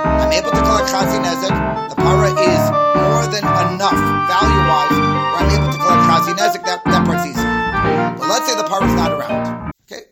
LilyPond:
<<
  \new Staff \with { instrumentName = "Violin section" } { \time 4/4 \key g \minor \tempo 4 = 124 r1 | r1 | r4 bes''4 d'''8 bes''8 c'''16 d'''8. | \key bes \major r1 |
r1 | }
  \new Staff \with { instrumentName = "Hollow-body jazz guitar" } { \time 4/4 \key g \minor r1 | r1 | r4 g'8 c''8 bes'8 c''8 d''4 | \key bes \major r1 |
r2 c''8 d''8 ees''8. r16 | }
  \new Staff \with { instrumentName = "Bandoneon" } { \time 4/4 \key g \minor <ees' ees''>8. <d' d''>8. <c' c''>4. r8 <a' a''>8 | <fis' fis''>8. <ees' ees''>8. <d' d''>4 <fis' fis''>8 <d' d''>8 <fis' fis''>16 <g' g''>16~ | <g' g''>2. r8 <c' c''>16 <d' d''>16~ | \key bes \major <d' d''>8. <g' g''>16 <f' f''>8 <a' a''>8 <g' g''>8 <f' f''>8 <a' a''>8. <g' g''>16~ |
<g' g''>16 <f' f''>8 <ees' ees''>4 r2 r16 | }
  \new Staff \with { instrumentName = "String section" } { \time 4/4 \key g \minor r1 | r1 | r1 | \key bes \major <bes d' f'>8 r4. <bes d' f'>8 r8 <bes d' f'>8 r8 |
<bes ees' g'>8 r4. <bes ees' g'>8 r8 <bes ees' g'>8 r8 | }
  \new Staff \with { instrumentName = "Grand piano" } { \clef bass \time 4/4 \key g \minor <c, c ees a c' a'>8 r8 <c, c ees a c' a'>8 r8 <c, c ees a c' a'>8 r8 <c, c ees a c' a'>8 r8 | <d, d fis a fis'>8 r8 <a,, a, d fis a fis'>8 r8 <d, d fis a fis'>8 r8 <a,, a, d fis a fis'>8 r8 | <g,, g, d g bes g'>8 r8 <d, d g bes g'>8 r8 <g,, g, d g bes g'>8 r8 <d, d g bes g'>8 r8 | \key bes \major <bes,, bes, d f bes f'>8 r4. <f,, f, d f bes f'>8 r8 <bes,, bes,>8 r32 g,,32 aes,,32 a,,32 |
<bes,, bes, ees g bes g'>8 r4. <bes,, bes, ees g bes g'>8 r8 <bes,, bes,>8 r32 a,,32 bes,,32 r32 | }
  \new Staff \with { instrumentName = "Upright bass" } { \clef bass \time 4/4 \key g \minor c,16. r8 r32 c,16. r8 r32 c,16. r8 r32 c,16. r8 r32 | d,16. r8 r32 a,,16. r8 r32 d,16. r8 r32 a,,16. r8 r32 | g,,16. r8 r32 d,16. r8 r32 g,,16. r8 r32 d,16. r8 r32 | \key bes \major bes,,16. r4. r32 f,,16. r8 r32 bes,,16. r16 g,,32 aes,,32 a,,32 |
bes,,16. r4. r32 bes,,16. r8 r32 bes,,16. r16 a,,32 bes,,32 r32 | }
>>